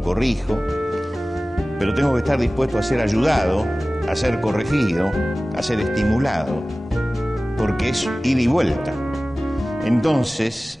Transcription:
Already playing: upright bass F1, nylon-string guitar F3 A#3 D4 A4
0.02 snare
0.25 snare
0.46 nylon-string guitar A#3 D4 A4, alto flute A4, kick, snare
0.69 upright bass F2, nylon-string guitar F3, kick, cross-stick, snare
0.91 nylon-string guitar A#3 D4 A4, snare
1.13 alto flute F4, cross-stick, snare
1.35 kick, snare
1.58 upright bass D#2, nylon-string guitar D#3 D4 G4, alto flute G4, kick, snare
1.80 alto flute A#4, snare
2.01 cross-stick, snare
2.24 nylon-string guitar A3 D4 G4, kick, snare
2.46 upright bass A#1, nylon-string guitar A#2, kick, snare
2.68 alto flute F4, cross-stick, snare
2.91 nylon-string guitar A3 D4 G4, alto flute D#4, snare
3.13 alto flute C#4, kick, snare
3.34 upright bass D#2, nylon-string guitar D#3 A3 D4 G4, alto flute D4, kick, cross-stick, snare
3.57 alto flute F4, snare
3.79 alto flute A4, snare
4.02 nylon-string guitar A3 D4 G4, alto flute G4, kick, snare
4.24 upright bass A#1, nylon-string guitar A#2, alto flute F4, kick, cross-stick, snare
4.46 nylon-string guitar C#4 E4 G4, alto flute G4, snare
4.68 upright bass D#2, alto flute A#4, cross-stick, snare
4.90 alto flute B4, kick, snare
5.13 upright bass D#2, nylon-string guitar D#3 G#3 C4 F#4, alto flute C5, kick, snare
5.35 alto flute D#4, snare
5.57 alto flute F#4, cross-stick, snare
5.79 nylon-string guitar G#3 C4 F#4, alto flute C5, kick, snare
6.01 upright bass D#2, nylon-string guitar D#3, kick, snare
6.24 cross-stick, snare
6.47 nylon-string guitar G#3 C4 F#4, snare
6.69 kick, snare
6.90 upright bass A#1, nylon-string guitar A#2 A3 D4 F4, alto flute A#4, kick, cross-stick, snare
7.14 alto flute A4, snare
7.36 alto flute G4, snare
7.57 nylon-string guitar A3 D4 F4, alto flute F#4, kick, snare
7.79 upright bass F2, nylon-string guitar F3, alto flute F4, kick, cross-stick, snare
8.02 nylon-string guitar A3 D4 F4, alto flute A3, snare
8.24 cross-stick, snare
8.47 kick, snare
8.69 upright bass C#2, nylon-string guitar C#3 A#3 D#4 F4, alto flute D#4, kick, snare
8.91 alto flute C#4, snare
9.14 cross-stick, snare
9.36 nylon-string guitar A#3 D#4 F4, alto flute C#4, kick, snare
9.58 upright bass G#1, nylon-string guitar G#3, alto flute D#4, kick, snare
9.80 cross-stick, snare
10.02 nylon-string guitar A#3 D#4 F4, alto flute D#4, snare

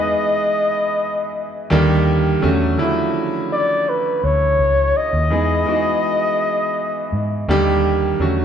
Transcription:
Already playing: grand piano E3 G#3 B3 D#4 G#4 B4, flugelhorn D#5
1.70 fingered electric bass D#2, grand piano D3 D#3 G3 A#3 G4
2.42 fingered electric bass E2, grand piano D3 F#3 A3 C#4 F#4
2.78 grand piano C#3 D3 F3 A3 E4
2.84 grand piano F#3
3.53 flugelhorn D5
3.89 flugelhorn B4
4.24 fingered electric bass D2, flugelhorn C#5
4.59 fingered electric bass C#2
4.97 flugelhorn D#5
5.13 fingered electric bass D#2
5.30 fingered electric bass E2, grand piano E3 G#3 B3 D#4 G#4
5.66 grand piano E3 G#3 B3 D#4 F#4
5.75 grand piano G#4
7.12 fingered electric bass G#2
7.48 fingered electric bass D#2, grand piano D3 D#3 G3 A#3 G4
8.19 fingered electric bass E2, grand piano D3 F#3 A3 C#4 F#4

